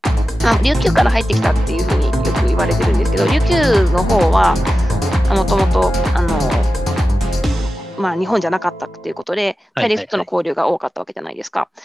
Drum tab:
CC |----------------|----------------|----------------|----------------|
HH |xxoxxxoxxxoxxxox|xxoxxxoxxxoxxxox|xxoxxxoxxxoxxxox|xxoxxxoxxxoxxxox|
TB |xx-xxx-xxx-xxx-x|xx-xxx-xxx-xxx-x|xx-xxx-xxx-xxx-x|xx-xxx-xxx-xxx-x|
CP |x---x---x---x---|x---x---x---x---|x---x---x---x---|x---x---x---x---|
SD |--r-------r-----|--r-------r-----|--r-------r-----|--r-------r-----|
BD |o---o---o---o---|o---o---o---o---|o---o---o---o---|o---o---o---o---|

CC |x---------------|
HH |----------------|
TB |----------------|
CP |----------------|
SD |o---------------|
BD |o---------------|